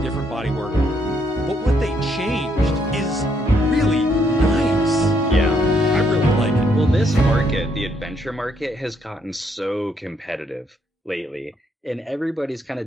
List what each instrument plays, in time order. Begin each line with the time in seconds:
Already playing: viola section D#3 E3, trumpet C#4, french horn section E4, violin section E5
0.13 double bass section C#2, cello section C#3, viola section G#3 C#4
0.43 double bass section C#2, cello section C#3, viola section E3 G#3, trumpet D#4, french horn section F#4, violin section F#5
0.74 double bass section C#2, cello section C#3, viola section D#3 E3, violin section F#5, taiko
1.05 double bass section C#2, cello section C#3, viola section G#3 C#4
1.36 double bass section C#2, cello section C#3, viola section E3 G#3
1.65 double bass section C#2, viola section C#3 E3, cello section C#3, trumpet E4, french horn section G#4, violin section E5 G#5, taiko
1.97 double bass section C#2, cello section C#3, viola section G#3 C#4
2.27 double bass section C#2, cello section C#3, viola section E3 G#3
2.56 double bass section C#2, cello section C#3, viola section D#3 E3, trumpet G#3, french horn section C#4, violin section C#5 G#5, taiko
2.89 double bass section C#2, cello section C#3, viola section G#3 C#4, violin section F#5
3.19 double bass section C#2, cello section C#3, viola section E3 G#3, violin section E5
3.48 double bass section G#1, cello section G#2, viola section D#3 F#3, trumpet B3, french horn section D#4, violin section D#5, taiko
3.64 timpani G#2
3.72 timpani G#2
3.79 double bass section G#1, timpani G#2, cello section G#2, viola section F#3 B3
3.87 timpani G#2
3.94 timpani G#2
4.01 timpani G#2
4.08 double bass section G#1, timpani G#2, cello section G#2, viola section D#3 G#3, trumpet C#4, french horn section E4, violin section E5
4.15 timpani G#2
4.23 timpani G#2
4.31 timpani G#2
4.38 double bass section G#1, timpani G#2, cello section G#2, viola section D#3 F#3, taiko
4.53 timpani G#2
4.61 timpani G#2
4.68 double bass section G#1, timpani G#2, viola section F#3 B3
4.72 cello section G#2, timpani G#2
4.83 timpani G#2
4.90 timpani G#2
4.97 double bass section G#1, timpani G#2
5.01 cello section G#2, timpani G#2, viola section D#3 G#3
5.12 timpani G#2
5.20 timpani G#2
5.27 timpani G#2, trumpet D#4
5.32 double bass section G#1, cello section G#2, timpani G#2, viola section D#3 F#3, french horn section F#4, violin section C#5 F#5, taiko, reverse cymbal
5.42 timpani G#2
5.50 timpani G#2
5.57 timpani G#2
5.63 double bass section G#1, cello section G#2, timpani G#2, viola section F#3 B3
5.72 timpani G#2
5.80 timpani G#2
5.88 timpani G#2
5.93 double bass section G#1, cello section G#2, timpani G#2, viola section D#3 G#3
6.03 timpani G#2
6.11 timpani G#2
6.17 timpani G#2
6.24 double bass section G#1, cello section G#2, timpani G#2, viola section D#3 F#3, trumpet G#3, french horn section B3, violin section B4, taiko mid
6.33 timpani G#2
6.40 timpani G#2
6.48 timpani G#2
6.54 double bass section G#1, timpani G#2, cello section G#2, viola section F#3 B3, taiko low-mid
6.62 timpani G#2
6.71 timpani G#2
6.79 timpani G#2
6.86 double bass section G#1, timpani G#2, cello section G#2, viola section D#3 G#3, taiko low
6.94 timpani G#2
7.02 timpani G#2
7.09 timpani G#2
7.17 double bass section C#2, cello section C#3, timpani C#3, french horn section C#4, viola section D#4 E4, trumpet C#5, violin section C#5 G#5, taiko, impact